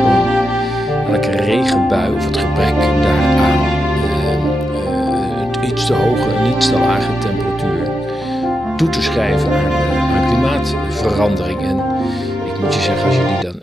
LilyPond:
<<
  \new Staff \with { instrumentName = "Marimba" } { \time 4/4 \key d \phrygian \tempo 4 = 143 g''8 r8 g'8 r8 d''8 c''8 r8 g''8 | g''8 r8 g'8 r8 d''8 c''8 r8 g''8 | g''8 r8 g'8 r8 d''8 c''8 r8 g''8 | g''8 r8 g'8 r8 d''8 c''8 r8 g''8 |
g''8 r8 g'8 r8 d''8 c''8 r8 g''8 | g''8 r8 g'8 r8 d''8 c''8 r8 g''8 | g''8 r8 g'8 r8 d''8 c''8 r8 g''8 | \key g \minor g''8 r8 g'8 r8 d''8 c''8 r8 g''8 | }
  \new Staff \with { instrumentName = "Soprano saxophone" } { \time 4/4 \key d \phrygian g'8 g'8 g'8 g'8 g'8 g'8 g'8 r8 | f'8 f'8 f'8 f'8 f'8 f'8 f'8 f'8 | f'8 f'8 f'8 f'8 f'8 f'8 f'8 r8 | g'8 g'8 g'8 g'8 g'8 g'8 g'8 g'8 |
g'8 g'8 g'8 g'8 g'8 g'8 g'8 r8 | f'8 f'8 f'8 f'8 f'8 f'8 f'8 f'8 | f'8 f'8 f'8 f'8 f'8 f'8 f'8 r8 | \key g \minor f'1 | }
  \new Staff \with { instrumentName = "String section" } { \time 4/4 \key d \phrygian <d' g'>2.~ <d' g'>8 r8 | <d' f'>1~ | <d' f'>2.~ <d' f'>8 r8 | <d' g'>1~ |
<d' g'>2.~ <d' g'>8 r8 | <c' f'>1~ | <c' f'>2.~ <c' f'>8 r8 | \key g \minor <f' bes'>1 | }
  \new Staff \with { instrumentName = "Grand piano" } { \time 4/4 \key d \phrygian f'8 r2 d'8 r8 c'8 | f'8 r4 g'8 r8 d'8 r8 c'8 | f'8 r4 g'8 r8 d'8 r8 c'8 | f'8 r4 g'8 r8 d'8 r8 c'8 |
f'8 r4 g'8 r8 d'8 r8 c'8 | f'8 r4 g'8 r8 d'8 r8 c'8 | f'8 r4 g'8 r8 d'8 r8 c'8 | \key g \minor c'8 f'8 r8 bes'8 g'8 r8 d'8 r8 | }
  \new Staff \with { instrumentName = "Bass clarinet" } { \clef bass \time 4/4 \key d \phrygian r8 bes8 r4 d8 r4. | r8 a8 r4 d8 r4. | r8 a8 r4 d8 r4. | r8 bes8 r4 d8 r4. |
r8 bes8 r4 d8 r4. | r8 a8 r4 d8 r4. | r8 a8 r4 d8 r4. | \key g \minor r8 bes8 r4 d8 r8 c8 r8 | }
  \new Staff \with { instrumentName = "Double bass" } { \clef bass \time 4/4 \key d \phrygian bes,,1 | d,1~ | d,1 | bes,,1~ |
bes,,1 | d,1~ | d,1 | \key g \minor g,1 | }
>>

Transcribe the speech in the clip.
om elke regenbui of het gebrek daaraan, uh, iets te hoge en iets te lage temperatuur toe te schrijven aan, uh, aan klimaatverandering. En ik moet je zeggen, als je die dan,